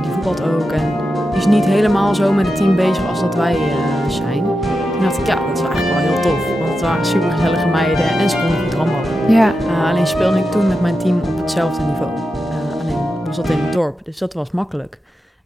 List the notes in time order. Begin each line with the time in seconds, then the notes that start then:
Already playing: F3 G#3 C4
0.04 G#3 C4 F4 G4, snare
0.21 D2 G#3 A#3 D4 F4, concert bass drum, snare, crash
0.40 G#3 A#3 F4
0.59 G#3 A#3 F4 A#4, snare
0.77 D2 F4 G#4, concert bass drum, snare
0.96 G#3 A#3 F4
1.14 G#3 A#3 F4 C5, snare
1.32 D2 D5, concert bass drum, snare
1.51 G#3 A#3 F4
1.69 G#3 A#3 F4 C5
1.87 D2 A#4, concert bass drum, snare
2.06 G#3 A#3 F4, snare
2.24 G#3 A#3 F4 G#4, snare
2.43 D#2 G3 A#3 D#4 D#5, concert bass drum, snare
2.61 G3 A#3 G4
2.79 G3 A#3 G4 C5, snare
2.97 A#1 G4, concert bass drum, snare
3.16 G3 A#3 D#4 G4
3.34 G3 A#3 F4 G4 A#4, snare
3.52 D#2 G4 C5, concert bass drum, snare
3.71 G3 A#3 G4
3.89 G3 A#3 G4 A#4
4.08 A#1, concert bass drum, snare
4.26 G3 A#3 G4
4.44 G3 A#3 G4
4.63 E2 A#3 C4 G4, concert bass drum, snare, crash
4.81 A#3 C4 G4
4.99 A#3 C4 G4 C5, snare
5.18 E2 G4 A#4, concert bass drum, snare
5.36 A#3 C4 G4
5.54 A#3 C4 G4 C5, snare
5.73 F2 G#3 F4 D5, concert bass drum, snare
5.90 G#3 C4 F4
6.09 G#3 C4 F4 C5
6.27 C2 G#4, concert bass drum, snare
6.46 G#3 C4 F4 G4, snare
6.65 G#3 C4 F4 G#4, snare
6.83 A#1 D4 A#4, concert bass drum, snare
7.01 G#3 D4 F4
7.20 G#3 D4 F4 D#5, snare
7.38 F2 F4 D5, concert bass drum, snare
7.56 G#3 D4 F4
7.75 G#3 D4 F4 F5, snare
7.93 B1 G3 D4 F4 G5, concert bass drum, snare
8.12 G3 D4 F4
8.30 G3 D4 F4 F5
8.49 B1 B4, concert bass drum, snare
8.67 G3 D4 F4, snare
8.85 G3 D4 F4 G#4, snare
9.04 C2 D#4 G4, concert bass drum, snare, crash
9.21 G3 D#4 G4
9.39 G3 D#4 G4 D5, snare
9.59 G1 C5, concert bass drum, snare
9.76 G3 D#4 G4
9.95 G3 D#4 G4 D5, snare
10.14 A#1 G3 D#5, concert bass drum, snare
10.32 A#3 D#4 G4
10.51 A#3 D#4 G4 C5
10.69 A#1 A#3 D4 A#4, concert bass drum, snare
10.87 A#3 D4 F4, snare
11.05 A#3 D4 F4, snare
11.23 D#2 A#3 D#4 G4, concert bass drum, snare
11.42 A#3 D#4
11.60 A#3 D#4, snare
11.79 A#1 A#3, concert bass drum, snare
11.97 A#3 D#4
12.15 A#3 D#4, snare
12.33 D#2 D4, concert bass drum, snare
12.53 A#3 D#4
12.71 A#3 D#4
12.88 A#1 F4 A#4, concert bass drum, snare
13.08 A#3 D#4
13.25 A#3 D#4 G#4
13.44 D#2 A#3 D#4 G4, concert bass drum, snare, crash
13.62 A#3 D#4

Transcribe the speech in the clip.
die voetbalt ook. En die is niet helemaal zo met het team bezig als dat wij uh, zijn. Toen dacht ik, ja, dat is eigenlijk wel heel tof. Want het waren supergezellige meiden en ze konden goed handballen. Ja. Uh, alleen speelde ik toen met mijn team op hetzelfde niveau. Uh, alleen was dat in het dorp, dus dat was makkelijk.